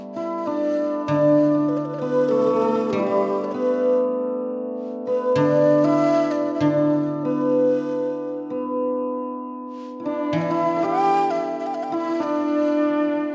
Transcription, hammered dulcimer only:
0, 0, Header, 1, 2, 480
1, 0, Start_track
1, 0, Tempo, 614754
1, 1330, Time_signature, 4, 2, 24, 8
1, 4680, Tempo, 620476
1, 10369, End_track
2, 0, Start_track
2, 0, Title_t, "Hammered dulcimer"
2, 0, Program_c, 0, 15
2, 0, Note_on_c, 0, 55, 57
2, 0, Note_on_c, 0, 57, 66
2, 0, Note_on_c, 0, 59, 44
2, 127, Note_on_c, 0, 64, 72
2, 367, Note_on_c, 0, 62, 77
2, 839, Note_off_c, 0, 62, 0
2, 842, Note_on_c, 0, 62, 66
2, 1204, Note_off_c, 0, 62, 0
2, 1207, Note_on_c, 0, 62, 49
2, 1517, Note_off_c, 0, 59, 0
2, 1573, Note_on_c, 0, 59, 71
2, 1799, Note_off_c, 0, 57, 0
2, 1802, Note_on_c, 0, 57, 74
2, 1849, Note_off_c, 0, 55, 0
2, 1862, Note_off_c, 0, 57, 0
2, 1865, Note_on_c, 0, 57, 51
2, 1923, Note_off_c, 0, 57, 0
2, 1926, Note_on_c, 0, 57, 67
2, 1974, Note_off_c, 0, 57, 0
2, 1977, Note_on_c, 0, 57, 54
2, 2036, Note_off_c, 0, 57, 0
2, 2039, Note_on_c, 0, 57, 57
2, 2084, Note_off_c, 0, 57, 0
2, 2087, Note_on_c, 0, 57, 49
2, 2145, Note_off_c, 0, 57, 0
2, 2149, Note_on_c, 0, 57, 64
2, 2292, Note_on_c, 0, 55, 71
2, 2389, Note_off_c, 0, 55, 0
2, 2392, Note_on_c, 0, 55, 65
2, 2762, Note_off_c, 0, 59, 0
2, 2765, Note_on_c, 0, 59, 71
2, 2840, Note_off_c, 0, 64, 0
2, 3956, Note_off_c, 0, 59, 0
2, 3959, Note_on_c, 0, 59, 64
2, 4119, Note_off_c, 0, 62, 0
2, 4196, Note_on_c, 0, 62, 77
2, 4560, Note_on_c, 0, 64, 75
2, 5158, Note_off_c, 0, 62, 0
2, 5161, Note_on_c, 0, 62, 70
2, 5601, Note_off_c, 0, 57, 0
2, 5647, Note_off_c, 0, 59, 0
2, 5651, Note_on_c, 0, 59, 65
2, 6093, Note_off_c, 0, 55, 0
2, 6618, Note_off_c, 0, 59, 0
2, 6621, Note_on_c, 0, 59, 54
2, 7249, Note_off_c, 0, 64, 0
2, 7777, Note_on_c, 0, 64, 46
2, 7819, Note_off_c, 0, 62, 0
2, 7822, Note_on_c, 0, 62, 64
2, 8055, Note_off_c, 0, 64, 0
2, 8058, Note_on_c, 0, 64, 67
2, 8170, Note_off_c, 0, 64, 0
2, 8173, Note_on_c, 0, 64, 72
2, 8371, Note_on_c, 0, 69, 47
2, 8419, Note_on_c, 0, 67, 72
2, 9262, Note_off_c, 0, 64, 0
2, 9265, Note_on_c, 0, 64, 75
2, 9476, Note_off_c, 0, 62, 0
2, 9479, Note_on_c, 0, 62, 80
2, 9815, Note_off_c, 0, 59, 0
2, 10369, Note_off_c, 0, 62, 0
2, 10369, Note_off_c, 0, 64, 0
2, 10369, Note_off_c, 0, 67, 0
2, 10369, Note_off_c, 0, 69, 0
2, 10369, End_track
0, 0, End_of_file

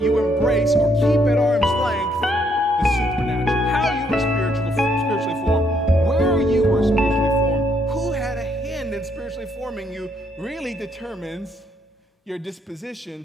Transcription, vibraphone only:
0, 0, Header, 1, 2, 480
1, 0, Start_track
1, 0, Key_signature, 3, "major"
1, 0, Tempo, 607287
1, 1274, Time_signature, 4, 2, 24, 8
1, 2728, Tempo, 656455
1, 3688, Tempo, 697674
1, 4168, Tempo, 755668
1, 5128, Tempo, 804290
1, 8782, End_track
2, 0, Start_track
2, 0, Title_t, "Vibraphone"
2, 0, Program_c, 0, 11
2, 0, Note_on_c, 0, 69, 74
2, 103, Note_off_c, 0, 69, 0
2, 128, Note_on_c, 0, 73, 89
2, 218, Note_off_c, 0, 73, 0
2, 331, Note_on_c, 0, 74, 91
2, 599, Note_on_c, 0, 76, 91
2, 609, Note_off_c, 0, 74, 0
2, 689, Note_off_c, 0, 76, 0
2, 805, Note_on_c, 0, 74, 77
2, 1150, Note_off_c, 0, 74, 0
2, 4176, Note_on_c, 0, 76, 101
2, 4430, Note_on_c, 0, 73, 84
2, 4445, Note_off_c, 0, 76, 0
2, 4636, Note_on_c, 0, 69, 72
2, 4640, Note_off_c, 0, 73, 0
2, 5104, Note_off_c, 0, 69, 0
2, 5133, Note_on_c, 0, 73, 74
2, 7830, Note_off_c, 0, 73, 0
2, 8782, End_track
0, 0, End_of_file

